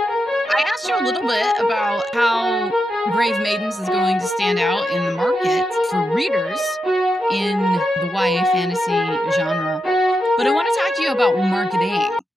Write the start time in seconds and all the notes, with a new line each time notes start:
0.10 A#4
0.29 C#5
0.47 D#5
0.85 F#4
1.22 A#4
1.41 G#4
1.60 A#4
1.79 C#5
2.16 A#4
2.35 F#4
2.72 A#4
2.91 G#4
3.10 A#4
3.29 C#5
3.47 D#5
3.85 F#4
4.23 A#4
4.41 G#4
4.60 A#4
4.79 C#5
5.16 B4
5.35 F#4
5.72 A#4
5.91 G#4
6.10 A#4
6.29 C#5
6.47 D#5
6.85 F#4
7.22 A#4
7.41 G#4
7.60 A#4
7.79 C#5
8.16 B4
8.35 F#4
8.72 A#4
8.91 G#4
9.10 A#4
9.29 C#5
9.47 D#5
9.85 F#4
10.22 A#4
10.41 G#4
10.60 A#4
10.79 C#5
11.16 B4
11.35 F#4
11.72 A#4
11.91 G#4
12.10 A#4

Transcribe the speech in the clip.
I asked you a little bit about how Grave Maidens is going to stand out in the market for readers in the YA fantasy genre. But I want to talk to you about marketing